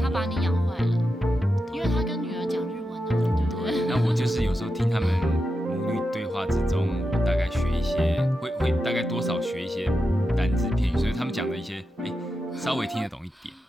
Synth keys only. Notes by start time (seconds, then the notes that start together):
Already playing: F3 A#3 C4 D4 A#4
0.36 F3 A#3 C4 D4 A4
0.78 F3 A#3 C4 D4 A4
1.21 F3 A#3 C4 D4 A4
1.83 F3 A#3 C4 D4 A4
2.47 F3 A#3 C4 D4 A4
3.10 F3 A#3 C4 D4 A4
3.74 F3 A#3 C4 D4 A4
4.17 F3 A#3 C4 D4 A4
4.59 F3 A#3 C4 D4 A4
5.21 F3 A#3 C4 D4 G4
5.86 F3 A#3 C4 D4 G4
6.48 F3 A#3 C4 D4 G4
7.12 F3 A#3 C4 D4 G4
7.55 F3 A#3 C4 D4 G4
7.96 F3 A#3 C4 D4 G4
8.60 F3 A#3 C4 D4 G4
9.23 F3 A#3 C4 D4 G4
9.86 F3 A#3 C4 D4 G4
10.51 F3 A#3 C4 D4 G4
10.93 F3 A#3 C4 D4 G4
11.35 F3 A#3 C4 D4 G4
11.97 F3 A#3 C4 D4 A4
12.62 F3 A#3 C4 D4 A4